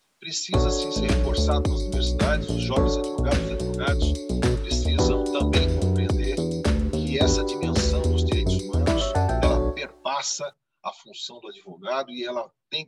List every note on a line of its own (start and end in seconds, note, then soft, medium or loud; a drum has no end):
0.53 0.66 B1 loud
0.53 2.72 D4 medium
0.53 2.72 F#4 medium
0.53 2.72 A4 medium
0.53 2.73 C#5 medium
0.53 kick loud
0.53 closed hi-hat medium
0.82 closed hi-hat medium
0.82 tambourine medium
0.96 1.08 A1 medium
0.96 closed hi-hat soft
1.09 1.33 B1 loud
1.09 kick loud
1.09 snare loud
1.09 clap medium
1.09 closed hi-hat medium
1.09 tambourine medium
1.24 tambourine soft
1.37 1.61 D2 loud
1.37 closed hi-hat medium
1.37 tambourine medium
1.51 closed hi-hat medium
1.65 kick loud
1.65 closed hi-hat medium
1.65 tambourine medium
1.80 tambourine soft
1.92 2.16 B1 medium
1.92 closed hi-hat medium
1.92 tambourine medium
2.07 closed hi-hat medium
2.07 tambourine soft
2.21 2.44 A1 medium
2.21 kick loud
2.21 snare loud
2.21 clap medium
2.21 closed hi-hat medium
2.21 tambourine medium
2.35 closed hi-hat soft
2.48 2.72 A#1 loud
2.48 closed hi-hat medium
2.48 tambourine medium
2.62 closed hi-hat medium
2.76 2.88 B1 loud
2.76 4.94 D4 medium
2.76 4.95 F#4 medium
2.76 4.95 A4 medium
2.76 4.95 C#5 medium
2.76 kick loud
2.76 closed hi-hat medium
3.04 closed hi-hat medium
3.04 tambourine medium
3.18 3.30 B1 medium
3.18 closed hi-hat medium
3.31 3.55 A1 loud
3.31 kick loud
3.31 snare loud
3.31 clap medium
3.31 closed hi-hat medium
3.31 tambourine medium
3.60 3.83 B1 medium
3.60 closed hi-hat medium
3.60 tambourine soft
3.74 closed hi-hat medium
3.87 kick loud
3.87 closed hi-hat medium
3.87 tambourine medium
4.02 4.13 D2 medium
4.02 tambourine medium
4.15 closed hi-hat medium
4.15 tambourine medium
4.29 4.41 B1 medium
4.29 closed hi-hat soft
4.29 tambourine soft
4.43 4.55 B2 loud
4.43 kick loud
4.43 snare loud
4.43 clap medium
4.43 closed hi-hat medium
4.43 tambourine medium
4.57 closed hi-hat soft
4.71 4.83 B1 medium
4.71 closed hi-hat medium
4.71 tambourine soft
4.85 4.97 D#2 medium
4.85 closed hi-hat medium
4.85 tambourine soft
4.98 5.10 E2 loud
4.98 7.17 D4 medium
4.98 7.17 F#4 medium
4.98 7.17 G4 medium
4.98 7.17 B4 medium
4.98 kick loud
4.98 closed hi-hat medium
5.26 closed hi-hat medium
5.26 tambourine medium
5.40 5.52 D2 medium
5.40 closed hi-hat medium
5.54 5.77 E2 loud
5.54 kick loud
5.54 snare loud
5.54 clap medium
5.54 closed hi-hat medium
5.54 tambourine medium
5.68 tambourine soft
5.82 6.05 F#2 loud
5.82 closed hi-hat medium
5.82 tambourine soft
5.96 closed hi-hat medium
6.09 kick loud
6.09 closed hi-hat medium
6.09 tambourine medium
6.24 tambourine medium
6.37 6.61 E2 loud
6.37 closed hi-hat medium
6.37 tambourine medium
6.51 closed hi-hat soft
6.51 tambourine soft
6.65 6.88 D2 medium
6.65 kick loud
6.65 snare loud
6.65 clap medium
6.65 closed hi-hat medium
6.65 tambourine medium
6.79 closed hi-hat soft
6.93 7.16 D#2 loud
6.93 closed hi-hat medium
6.93 tambourine soft
7.07 closed hi-hat medium
7.07 tambourine soft
7.20 7.32 E2 loud
7.20 9.39 D4 medium
7.20 9.39 F#4 medium
7.20 9.39 G4 medium
7.20 8.85 B4 medium
7.20 kick loud
7.20 closed hi-hat medium
7.34 tambourine soft
7.49 closed hi-hat medium
7.49 tambourine soft
7.62 7.74 E2 loud
7.62 closed hi-hat medium
7.76 7.99 D2 loud
7.76 kick loud
7.76 snare loud
7.76 clap medium
7.76 closed hi-hat medium
7.76 tambourine medium
7.90 closed hi-hat soft
7.90 tambourine soft
8.04 8.27 E2 loud
8.04 closed hi-hat medium
8.04 tambourine medium
8.18 closed hi-hat medium
8.31 kick loud
8.31 closed hi-hat medium
8.31 tambourine medium
8.46 8.57 F#2 medium
8.46 tambourine soft
8.59 closed hi-hat medium
8.59 tambourine medium
8.73 8.85 E2 medium
8.73 closed hi-hat soft
8.73 tambourine soft
8.87 8.99 E3 loud
8.87 9.01 B4 medium
8.87 9.01 D5 medium
8.87 9.00 E5 medium
8.87 kick loud
8.87 snare loud
8.87 clap medium
8.87 closed hi-hat medium
8.87 tambourine medium
9.01 9.15 C#5 medium
9.01 9.14 E5 medium
9.01 closed hi-hat soft
9.15 9.27 F#2 medium
9.15 9.29 D5 medium
9.15 9.28 F#5 medium
9.15 9.41 A5 medium
9.15 closed hi-hat medium
9.15 tambourine soft
9.29 9.41 A#1 loud
9.29 9.56 E5 medium
9.29 9.55 G5 medium
9.29 closed hi-hat medium
9.29 tambourine soft
9.43 9.69 B1 medium
9.43 9.69 D4 medium
9.43 9.69 F#4 medium
9.43 9.69 A4 medium
9.43 9.69 C#5 medium
9.43 kick loud
9.43 floor tom loud
9.43 tambourine medium